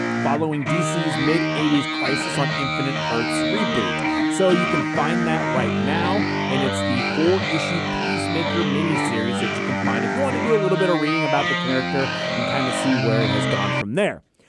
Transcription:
Already playing: distorted electric guitar A#2 F3 A#3
0.66 distorted electric guitar D#3 A#3 D#4
1.12 distorted electric guitar A#3 D#4
1.27 distorted electric guitar D#3 A#3 D#4
1.58 distorted electric guitar D#3 A#3 D#4
1.74 muted distorted electric guitar stroke
2.04 distorted electric guitar A#3 D#4
2.19 distorted electric guitar D#3 A#3 D#4
2.35 muted distorted electric guitar stroke
2.50 distorted electric guitar D#3 A#3 D#4
2.96 distorted electric guitar A#3 D#4
3.11 distorted electric guitar D#3 A#3 D#4
3.57 distorted electric guitar A#3 D#4
3.72 distorted electric guitar D#3 A#3 D#4
4.03 distorted electric guitar D#3 A#3 D#4
4.19 muted distorted electric guitar stroke
4.49 distorted electric guitar A#3 D#4
4.64 distorted electric guitar D#3 A#3 D#4
4.80 muted distorted electric guitar stroke
4.95 distorted electric guitar D#3 A#3 D#4
5.40 distorted electric guitar A#3 D#4
5.56 distorted electric guitar G2 D3 G3
6.02 distorted electric guitar D3 G3
6.18 distorted electric guitar G2 D3 G3
6.49 distorted electric guitar G2 D3 G3
6.64 muted distorted electric guitar stroke
6.94 distorted electric guitar D3 G3
7.09 distorted electric guitar G2 D3 G3
7.26 muted distorted electric guitar stroke
7.41 distorted electric guitar G2 D3 G3
7.86 distorted electric guitar D3 G3
8.00 distorted electric guitar G2 D3 G3
8.46 distorted electric guitar D3 G3
8.61 distorted electric guitar G2 D3 G3
8.92 distorted electric guitar G2 D3 G3
9.08 muted distorted electric guitar stroke
9.38 distorted electric guitar D3 G3
9.53 distorted electric guitar G2 D3 G3
9.69 muted distorted electric guitar stroke
9.83 distorted electric guitar G2 D3 G3
10.30 distorted electric guitar D3 G3
10.46 distorted electric guitar D#3
10.76 distorted electric guitar D#4
11.07 distorted electric guitar D#5
11.37 distorted electric guitar F3
11.68 distorted electric guitar C4
11.99 distorted electric guitar D#4
12.29 distorted electric guitar C4
12.60 distorted electric guitar D#4
12.90 distorted electric guitar C3
13.21 distorted electric guitar D#4
13.51 distorted electric guitar D5

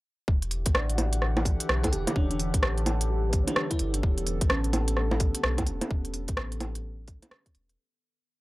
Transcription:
0.28 sub bass E1, ambient pad E3, kick
0.39 ambient pad G4, closed hi-hat
0.46 ambient pad D3
0.51 open hi-hat
0.58 ambient pad F#5
0.66 sub bass A1, kick, closed hi-hat
0.75 synth keys D5, cross-stick
0.90 closed hi-hat
0.95 synth keys F#5, open hi-hat, low bongo
1.10 ambient pad A4, closed hi-hat
1.22 cross-stick
1.37 low bongo
1.45 kick, open hi-hat
1.60 closed hi-hat
1.69 sub bass B1, cross-stick
1.83 fm electric piano A4, kick, closed hi-hat, low bongo
1.93 sub bass E1, fm electric piano G4, open hi-hat
2.07 closed hi-hat, low bongo
2.16 sub bass E1, fm electric piano D4, synth keys C#5, kick
2.30 fm electric piano D4, closed hi-hat
2.39 open hi-hat
2.54 sub bass A1, kick, closed hi-hat
2.63 cross-stick
2.78 closed hi-hat
2.86 open hi-hat, low bongo
3.01 closed hi-hat
3.10 synth keys G4
3.29 synth keys B4, kick, open hi-hat
3.43 synth keys C#5
3.47 fm electric piano D4, closed hi-hat, low bongo
3.56 cross-stick
3.70 fm electric piano E4, kick, closed hi-hat
3.79 sub bass G1, open hi-hat
3.94 closed hi-hat
4.03 sub bass E1, ambient pad B3, kick
4.18 closed hi-hat
4.27 open hi-hat
4.41 sub bass A1, kick, closed hi-hat
4.50 synth keys C#4, cross-stick
4.64 closed hi-hat
4.73 open hi-hat, low bongo
4.88 closed hi-hat
4.97 synth keys A4, cross-stick
5.11 low bongo
5.20 kick, open hi-hat
5.35 closed hi-hat
5.44 sub bass B1, cross-stick
5.58 kick, closed hi-hat, low bongo
5.67 sub bass E1, open hi-hat
5.81 closed hi-hat, low bongo
5.91 sub bass E1, kick
6.05 closed hi-hat
6.14 open hi-hat
6.28 sub bass A1, kick, closed hi-hat
6.37 cross-stick
6.52 closed hi-hat
6.60 open hi-hat, low bongo
6.75 closed hi-hat
7.08 kick, open hi-hat
7.22 closed hi-hat, low bongo
7.31 cross-stick
7.46 kick, closed hi-hat
7.55 sub bass E1, open hi-hat
7.69 closed hi-hat

